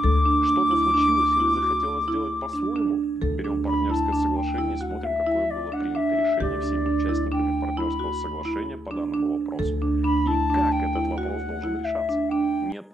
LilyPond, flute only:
\new Staff \with { instrumentName = "Flute" } { \time 7/4 \key d \major \tempo 4 = 132 d'''1. r4 | r4 b''8 a''4 g''4 fis''8 e''4 d''8 fis''8 e''4 | d''2 g''4 b''2 r2 | r4 b''8 a''4 g''4 fis''4. e''4 g''4 | }